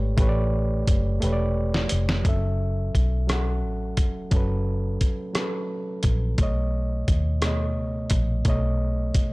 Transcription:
Already playing: G#1 A3 G4 B4 C#5 D5
0.17 A1 A3 G4 B4, kick, closed hi-hat
0.22 C#5
0.29 D5
0.88 F#1, kick, closed hi-hat
1.20 E1 A3 G4 B4, closed hi-hat
1.26 C#5
1.33 D5
1.74 snare
1.89 F1, closed hi-hat
2.09 snare
2.23 F#1 F#3 C#4 A4, kick, closed hi-hat
2.29 E5
2.95 B1, kick, closed hi-hat
3.27 F#3 C#4 A4, cross-stick, closed hi-hat
3.33 F#5
3.65 A1
3.97 F1, kick, closed hi-hat
4.31 F#1 F#3 C#4 A4, kick, closed hi-hat
4.36 B4
5.01 muted fingered electric bass stroke, kick, closed hi-hat
5.33 F#3 C#4 A4, cross-stick, closed hi-hat
5.39 B4
6.03 A#1, kick, closed hi-hat
6.38 B1 B2 A3 C#5, kick, closed hi-hat
6.43 D#5
7.08 D#2, kick, closed hi-hat
7.41 B2 A3 C#5, cross-stick, closed hi-hat
7.47 D#5
7.78 C#2
8.10 A#1, kick, closed hi-hat
8.45 B1 B2 A3 C#5, kick, closed hi-hat
8.50 D#5
9.14 muted fingered electric bass stroke, kick, closed hi-hat

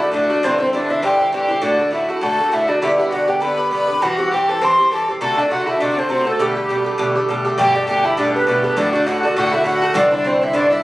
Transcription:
Already playing: E4 F#4
0.00 D3 A3 D5
0.12 A2 D3 A3 D4 F#4 D5
0.30 D3 A3 F#4
0.43 G2 D3 C4 E4 C5
0.58 D3 C4 E4 C5
0.73 G2 D3 C4 D4 E4 D5
0.89 D3 C4 E4 E5
1.02 G2 D3 C4 E4 G4 G5
1.19 D3 C4 E4
1.32 G2 D3 C4 E4 G4 G5
1.48 D3 C4 E4
1.62 A2 D3 A3 D4 F#4 D5
1.79 D3 A3 F#4
1.91 A2 D3 A3 E4 F#4 E5
2.08 D3 A3 F#4 F#5
2.21 A2 D3 A3 F#4 A4 A5
2.39 D3 A3 F#4
2.48 A2 E4 F#4
2.52 D3 A3 F#4 E5
2.68 D3 A3 D4 F#4 D5
2.82 G2 D3 B3 E4 G4 E5
2.98 D3 B3 E4 G4 E5
3.09 G2 D3 B3 F#4 G4 F#5
3.27 D3 B3 G4 G5
3.40 G2 D3 B3 G4 B4 B5
3.57 D3 B3 G4
3.71 G2 D3 B3 G4 B4 B5
3.87 D3 B3 G4
4.01 G2 E3 C4 F#4 G4 F#5
4.18 E3 C4 G4
4.32 G2 E3 C4 G4 G5
4.48 E3 C4 G4 A4 A5
4.61 G2 E3 C4 G4 C5 C6
4.78 E3 C4 G4
4.91 G2 E3 C4 G4 A4 A5
5.08 E3 C4 G4
5.20 C3 D3 A3 F#4 A4 A5
5.37 D3 A3 D4 F#4 D5
5.49 C3 D3 A3 F#4 F#5
5.66 D3 A3 E4 F#4 E5
5.78 C3 D3 A3 D4
5.82 F#4 D5
5.96 D3 A3 C4 F#4 C5
6.09 C3 D3 A3 C4 F#4 C5
6.21 B3
6.25 D3 A3 F#4 A4
6.39 B2 D3 G3 A3 G4
6.55 D3 A3 G4
6.69 B2 D3 A3 G4
6.84 D3 A3 G4
6.98 B2 D3 A3 G4
7.15 D3 A3 G4
7.29 B2 D3 A3 G4
7.45 D3 A3 G4
7.58 G1 B2 D3 A3 G4 G5
7.74 D3 A3 G4 D5
7.87 B2 D3 A3 G4 G5
8.03 D3 A3 E4 G4 E5
8.17 B2 D3 A3 D4 G4 D5
8.34 D3 A3 B3 G4 B4
8.47 B2 D3 A3 B3 G4 B4
8.62 D3 A3 B3 G4 B4
8.77 D2 A2 D3 A3 D4 F#4 D5
8.93 D3 A3 D4 F#4 D5
9.07 A2 D3 A3 F#4 F#5
9.23 D3 A3 F#4 D5
9.36 A2 D3 A3 F#4 F#5
9.52 D3 A3 E4 F#4 E5
9.64 A2 D3 A3 F#4 F#5
9.82 D3 A3 F#4
9.94 C2 G2 D3 C4 D4 E4 D5
10.11 D3 C4 D4 E4 D5
10.24 G2 D3 C4 E4 C5
10.41 D3 C4 E4 E5
10.50 G2 D3 D4 E4
10.54 C4 E4 D5
10.69 D3 C4 E4 E5

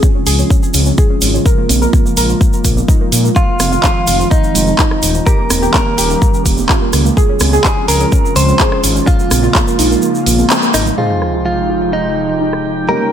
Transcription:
Already playing: C#3 F3 G#3 C4 F4
0.03 C#4, kick, shaker
0.15 C#4
0.26 C#2 G#4, open hi-hat, shaker
0.39 C#4, shaker
0.50 C#4, kick, shaker
0.63 shaker
0.74 C#2 C#4, open hi-hat, shaker
0.86 C#4, shaker
0.98 G#4, kick, shaker
1.10 C#4
1.21 G#1 C#4, open hi-hat, shaker
1.34 C#4, shaker
1.46 A#3 A#4, kick, shaker
1.58 A#3
1.69 A#1 A#3, open hi-hat, high conga, shaker
1.82 A#4, shaker
1.93 A#3, kick, shaker
2.06 A#3, shaker
2.17 A#1 A#4, open hi-hat, shaker
2.29 A#3, shaker
2.41 A#3, kick, shaker
2.53 shaker
2.64 A#1 A#3, kick, open hi-hat, shaker
2.77 A#3, high conga, shaker
2.88 D#4, kick, shaker
3.01 A#3
3.12 A#2 A#3, open hi-hat, shaker
3.25 A#3, shaker
3.36 D#3 C4 F4, kick, shaker
3.48 F3
3.59 F1 F3, cross-stick, open hi-hat, high conga, shaker
3.72 F4, shaker
3.83 F3 F4, kick, clap, shaker
3.96 F3
4.07 F1 F4, open hi-hat, shaker
4.20 F3, shaker
4.31 F3 D#4, kick, shaker
4.44 shaker
4.55 F1 F3, open hi-hat, low conga, shaker
4.67 F3, shaker
4.79 D#4, kick, clap, shaker
4.91 F3, cross-stick
5.02 D#1 F3, open hi-hat, shaker
5.14 F3, shaker
5.26 D#3 G3 A#3 C#4 G4 A#4, kick, shaker
5.39 A#3
5.50 D#1 A#3, cross-stick, open hi-hat, high conga, shaker
5.62 G4, shaker
5.74 A#3 A#4, kick, clap, shaker
5.86 A#3
5.98 D#1 G4, open hi-hat, shaker
6.10 A#3, shaker
6.22 A#3, kick, shaker
6.34 shaker
6.46 D#1 A#3, kick, open hi-hat, shaker
6.57 A#3, high conga, shaker
6.69 F4, kick, clap, shaker
6.82 A#3
6.93 C#2 A#3, cross-stick, open hi-hat, shaker
7.05 A#3, low conga, shaker
7.17 C#3 F3 G#3 C4 F4 G#4, kick, shaker
7.29 C#4
7.40 C#2 C#4, cross-stick, open hi-hat, high conga, shaker
7.53 G#4, shaker
7.64 C#4 G#4, kick, clap, shaker
7.77 C#4
7.88 C#2 G#4 A#4, open hi-hat, shaker
8.00 C#4, shaker
8.12 C#4, kick, shaker
8.25 shaker
8.36 C#2 C#4 C5, open hi-hat, low conga, shaker
8.48 C#4, shaker
8.59 G#4, kick, clap, shaker
8.72 C#4, cross-stick
8.83 G#1 C#4, open hi-hat, shaker
8.96 C#4, shaker
9.07 F3 A#3 F4, kick, shaker
9.19 A#3, shaker
9.31 A#1 A#3, cross-stick, open hi-hat, high conga, shaker
9.43 F4, shaker
9.55 A#3, kick, clap, shaker
9.67 A#3, shaker
9.79 A#1 D#4, open hi-hat, shaker
9.91 A#3, shaker
10.02 A#3, shaker
10.15 shaker
10.26 A#1 A#3, open hi-hat, shaker
10.39 A#3, high conga, shaker
10.50 C4, clap, shaker
10.62 A#3, shaker
10.74 G#1 A#3 D#4, cross-stick, open hi-hat, shaker
10.86 A#3, low conga, shaker
10.98 C3 F3 G#3 C4 D#4 F4 G4 G#4 G5, sub drop
11.10 F3
11.22 F3, cross-stick
11.34 F4
11.46 F3 F4
11.58 F3
11.70 F4
11.82 F3
11.93 F3 D#4
12.17 F3
12.29 F3
12.41 D#4
12.53 F3, cross-stick
12.65 F3
12.77 F3
12.88 C#3 G3 A#3 C#4 D#4 G4 A#4
13.01 A#3

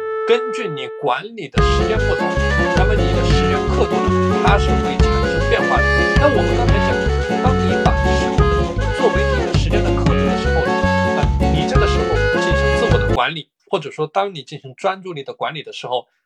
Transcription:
Already playing: A4
1.57 C#2 F4 G#4, kick
1.69 snare
1.78 F3 G#3 C#4 F4 F#4 A4, snare
1.95 G#1 G#4 B4, snare
2.19 F3 G#3 C#4 F4 A4 C#5
2.29 snare
2.35 C#2 G#4 C#5, snare
2.48 B4 D5, snare
2.57 F3 G#3 C#4 F4, snare
2.65 A4 C#5, snare
2.75 G#1 G#4 B4, kick
2.96 F3 G#3 C#4 F4 F#4 A4, snare
3.06 snare
3.13 F3 G#3 C#4 F4 G#4, snare
3.28 F#2 F#4 A4, kick
3.42 snare
3.51 F#3 A3 C#4 F4 F#4 G#4, snare
3.67 C#2 F#4
3.71 C#4, snare
3.83 F4 G#4
3.91 F#3 A3 C#4 F#4, snare
3.98 D4 F#4, snare
4.07 F#2 C#4 F#4, snare
4.20 snare
4.29 F#3 A3 C#4 F#4 G#4, snare
4.35 F4
4.39 snare
4.46 C#2 F#4 A4, kick
4.67 F#3 A3 C#4 F#4, snare
4.75 snare
4.83 F#3 A3 C#4 F#4, snare
4.99 C#2 A4, kick
5.04 F4
5.11 snare
5.22 F3 G#3 C#4 F4 G#4 B4, snare
5.36 G#1, snare
5.41 G#4 C#5
5.58 F3 G#3 C#4 F4, snare
5.62 B4 D5
5.69 snare
5.76 C#2 G#4 D5, snare
5.96 F3 G#3 C#4 F4, snare
6.08 snare
6.15 G#1 G#4 C#5, kick
6.34 F3 G#3 C#4 F4 G#4 B4
6.44 snare
6.49 F3 G#3 C#4 F4
6.53 F#4 A4, snare
6.66 F#2 C#5, kick
6.72 A4
6.80 snare
6.88 F#3 A3 C#4 F#4 B4, snare
6.92 G#4
6.99 snare
7.06 C#2 F#4 A4, snare
7.19 B4, snare
7.23 G#4
7.29 F#3 A3 C#4 F#4, snare
7.36 F#4 A4
7.45 F#2 F#4 A4, kick, snare
7.58 snare
7.68 F#3 A3 C#4 F#4 G#4 B4, snare
7.86 C#2 A4 C#5, kick
7.95 snare
8.04 F#3 A3 C#4 F#4, snare
8.15 snare
8.19 F#3 A3 C#4 F#4, snare
8.31 snare
8.38 C#2 F4 G#4, kick
8.50 snare
8.57 F3 G#3 C#4 F4
8.62 snare
8.76 G#1 G#4 B4, snare
8.82 A4 C#5
8.88 G#4 B4
8.98 F3 G#3 C#4 F4 A4 C#5, snare
9.08 snare
9.13 C#2 G#4 C#5, snare
9.28 snare
9.36 F3 G#3 C#4 F4, snare
9.46 snare
9.54 G#1, kick
9.70 F3 G#3 C#4 F4, snare
9.83 F3, snare
9.87 G#3 C#4 F4
10.06 F#2 C#4 G#4, kick
10.17 snare
10.25 F#3 A3 C#4 F#4 A4, snare
10.31 F#4
10.44 C#2 F#4 B4, snare
10.65 F#3 A3 C#4 F#4 A4 C#5, snare
10.76 snare
10.82 F#2 A4 C#5, snare
10.96 snare
11.05 F#3 A3 C#4 F#4, snare
11.16 snare
11.23 C#2, kick
11.40 F#3 A3 C#4 F#4, snare
11.55 F#3 A3 C#4 F#4, snare
11.75 C#2 F4 G#4, kick
11.87 snare
11.94 F3 G#3 C#4 F4 A4, snare
11.99 F#4
12.12 G#1 G#4 B4, snare
12.32 F3 G#3 C#4 F4, snare
12.37 A4 C#5
12.45 snare
12.51 C#2 C#5, snare
12.55 G#4
12.64 snare
12.72 F3 G#3 C#4 F4
12.84 snare
12.89 G#1 G#4 B4, kick
13.08 F3 G#3 C#4 F4 F#4 A4, snare

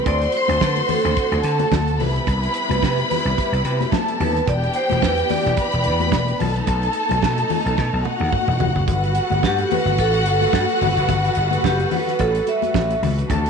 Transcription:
Already playing: A3 C4
0.05 D2 D3 F#4 C5 D5 C6, kick, closed hi-hat, muted conga
0.22 closed hi-hat
0.32 closed hi-hat, muted conga
0.37 C5
0.48 D2, closed hi-hat, high conga
0.61 D3 B4, kick, snare
0.76 closed hi-hat, high conga
0.89 A4, open hi-hat, muted conga, high conga, low conga
1.05 D2, closed hi-hat
1.17 kick, closed hi-hat
1.32 D2, closed hi-hat
1.43 D3 A4 A5, closed hi-hat, muted conga
1.59 closed hi-hat, high conga
1.72 D2, kick, snare, muted conga, high conga
1.88 closed hi-hat
1.98 C2 C3 G3 B3 E4 B4 B5, open hi-hat, muted conga, low conga
2.16 closed hi-hat
2.27 C2, kick, closed hi-hat
2.43 closed hi-hat
2.54 closed hi-hat
2.69 C2, closed hi-hat, high conga
2.83 C3, kick, snare
2.98 closed hi-hat, high conga
3.11 open hi-hat, muted conga, low conga
3.25 C2, closed hi-hat
3.38 kick, closed hi-hat, muted conga
3.52 C2, closed hi-hat
3.64 C3, closed hi-hat, muted conga
3.81 closed hi-hat, high conga
3.92 A4 A5, kick, snare, muted conga, high conga
4.08 closed hi-hat
4.20 D#2 B4, open hi-hat, muted conga, low conga
4.37 closed hi-hat
4.47 E1 E3 D4 G4 D5 G5, kick, closed hi-hat
4.63 closed hi-hat
4.74 C5, closed hi-hat, muted conga
4.90 E1, closed hi-hat, high conga
5.02 E2 B4, kick, snare
5.17 closed hi-hat, high conga
5.29 D5, open hi-hat, muted conga, high conga, low conga
5.45 E1, snare, closed hi-hat
5.57 B4 B5, kick, closed hi-hat, muted conga
5.72 E1, closed hi-hat
5.84 E2, closed hi-hat, muted conga
6.00 closed hi-hat, high conga
6.12 E1, kick, snare, muted conga, high conga
6.28 closed hi-hat
6.39 B1 A3 D#4 A4 A5, open hi-hat, low conga
6.56 closed hi-hat
6.67 B1, kick, closed hi-hat, muted conga
6.83 closed hi-hat
6.93 closed hi-hat, muted conga
7.09 B1, closed hi-hat, high conga
7.22 B2, kick, snare, muted conga
7.37 closed hi-hat, high conga
7.50 open hi-hat, muted conga, low conga
7.66 B1, closed hi-hat
7.77 B2, kick, snare, muted conga
7.93 B1
8.04 F#4 F#5, high tom, muted conga
8.20 D#2, high conga
8.32 kick, mid tom, high conga
8.47 E1, mid tom
8.60 F1, floor tom, muted conga, low conga
8.75 F#1, floor tom
8.88 G1 G3 F#4 A4 B4 F#5, kick, closed hi-hat, muted conga, low conga
9.04 closed hi-hat
9.15 closed hi-hat, muted conga
9.30 G1, closed hi-hat, high conga
9.43 G2 G4, kick, snare, muted conga
9.58 closed hi-hat, high conga
9.71 B4, open hi-hat, muted conga, high conga, low conga
9.85 G1, closed hi-hat
9.98 A1 A4, kick, closed hi-hat, muted conga
10.14 closed hi-hat
10.26 G1 A4, closed hi-hat, muted conga
10.41 closed hi-hat, high conga
10.53 G2, kick, snare, high conga
10.69 closed hi-hat
10.81 G1, open hi-hat, muted conga, low conga
10.97 F#1, closed hi-hat
11.09 G1, kick, closed hi-hat, muted conga, low conga
11.25 closed hi-hat
11.35 G1, closed hi-hat
11.51 closed hi-hat, high conga
11.64 F#1 G4, kick, snare, muted conga
11.79 closed hi-hat, high conga
11.91 B4, open hi-hat, muted conga, low conga
12.08 snare, closed hi-hat
12.19 A1 A4, kick, closed hi-hat, muted conga
12.35 closed hi-hat
12.47 E5, closed hi-hat, muted conga
12.62 closed hi-hat, high conga
12.74 A1, kick, snare, high conga
12.90 closed hi-hat
13.02 C#2, open hi-hat, muted conga, low conga
13.18 closed hi-hat
13.29 D2 D3 A3 C4 A4 A5, kick, closed hi-hat, muted conga, low conga
13.46 closed hi-hat

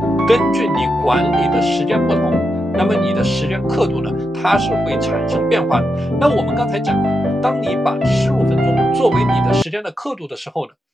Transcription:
Already playing: A1 A5
0.02 G3 C#4 E4
0.19 C#6
0.38 G3 C#4 E4 B5
0.68 B5
0.75 D2 A5
1.12 F3 D4 F4 F5
1.33 G5
1.52 F3 D4 F4 F5
1.91 E2 G3 C4 E4 C5
2.10 D5
2.32 F2 F3 A3 D4 E5
2.74 G2 F3 B3 G4 D5
2.95 D5
3.17 C2 C5
3.63 E3 C4 G4
4.09 E3 C4 G4
4.52 A1 A2 G5
4.71 E5
4.91 E3 C4 A4 C5
5.12 D5
5.32 E3 C4 A4 C5
5.71 F1 F2 D5
6.11 D3 A3 A4
6.30 E5
6.49 D3 A3 A4 F5
6.87 G1 G2 G5
7.04 E5
7.24 D3 B3 G4 D5
7.45 E5
7.66 D3 B3 G4 D5
8.01 C1 C2 E5
8.39 E3 C4 G4
8.58 F5
8.77 E3 C4 G4 G5
9.12 B0 B1 B5
9.29 G5
9.50 G3 D4 G4 D5

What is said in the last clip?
根据你管理的时间不同，那么你的时间刻度呢，它是会产生变化的。那我们刚才讲啊，当你把十五分钟作为你的时间的刻度的时候呢？